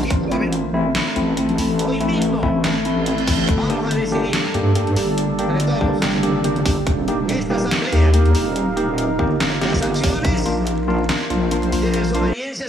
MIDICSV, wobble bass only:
0, 0, Header, 1, 2, 480
1, 0, Start_track
1, 0, Key_signature, -2, "minor"
1, 0, Tempo, 422535
1, 122, Time_signature, 4, 2, 24, 8
1, 14014, End_track
2, 0, Start_track
2, 0, Title_t, "Wobble bass"
2, 0, Program_c, 0, 39
2, 119, Note_on_c, 0, 33, 99
2, 1063, Note_off_c, 0, 33, 0
2, 1320, Note_on_c, 0, 33, 94
2, 1784, Note_off_c, 0, 33, 0
2, 1799, Note_on_c, 0, 33, 94
2, 2743, Note_off_c, 0, 33, 0
2, 2759, Note_on_c, 0, 33, 95
2, 3943, Note_off_c, 0, 33, 0
2, 3959, Note_on_c, 0, 31, 99
2, 4903, Note_off_c, 0, 31, 0
2, 5160, Note_on_c, 0, 43, 96
2, 5624, Note_off_c, 0, 43, 0
2, 5641, Note_on_c, 0, 31, 95
2, 6584, Note_off_c, 0, 31, 0
2, 6601, Note_on_c, 0, 31, 91
2, 7544, Note_off_c, 0, 31, 0
2, 7560, Note_on_c, 0, 31, 96
2, 7784, Note_off_c, 0, 31, 0
2, 7800, Note_on_c, 0, 27, 97
2, 8744, Note_off_c, 0, 27, 0
2, 9000, Note_on_c, 0, 39, 102
2, 9464, Note_off_c, 0, 39, 0
2, 9480, Note_on_c, 0, 27, 93
2, 10424, Note_off_c, 0, 27, 0
2, 10441, Note_on_c, 0, 31, 95
2, 11384, Note_off_c, 0, 31, 0
2, 11400, Note_on_c, 0, 27, 96
2, 11624, Note_off_c, 0, 27, 0
2, 11640, Note_on_c, 0, 34, 100
2, 12584, Note_off_c, 0, 34, 0
2, 12839, Note_on_c, 0, 34, 98
2, 13303, Note_off_c, 0, 34, 0
2, 13319, Note_on_c, 0, 34, 99
2, 14014, Note_off_c, 0, 34, 0
2, 14014, End_track
0, 0, End_of_file